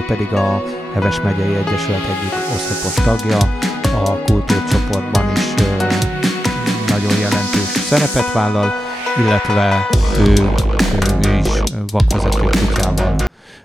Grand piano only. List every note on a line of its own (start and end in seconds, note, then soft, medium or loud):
0.00 0.28 B4 medium
0.37 0.93 C#5 medium
1.02 1.59 B4 medium
1.67 2.24 G#4 medium
2.32 2.89 F#4 medium
2.98 3.76 B3 medium
2.98 3.76 B4 medium
3.84 4.41 C#4 medium
3.84 4.41 C#5 medium
4.50 5.06 B3 medium
4.50 5.06 B4 medium
5.15 5.72 G#3 medium
5.15 5.72 G#4 medium
5.80 6.37 F#3 medium
5.80 6.37 F#4 medium
6.45 7.24 B3 medium
6.45 7.24 B4 medium
7.32 8.11 B3 medium
7.32 8.11 B4 loud
8.19 8.61 B3 medium
8.19 8.61 B4 loud
8.63 9.05 B3 medium
8.63 9.05 B4 loud
9.06 9.26 B3 medium
9.06 9.26 B4 loud
9.28 9.48 B3 medium
9.28 9.48 B4 medium
9.50 9.70 B3 medium
9.50 9.70 B4 loud
9.71 9.91 B3 medium
9.71 9.91 B4 loud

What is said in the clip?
pedig a Heves megyei Egyesület egyik oszlopos tagja, a kultúrcsoportban is nagyon jelentős szerepet vállal, illetve ő, ő is vakvezető kutyával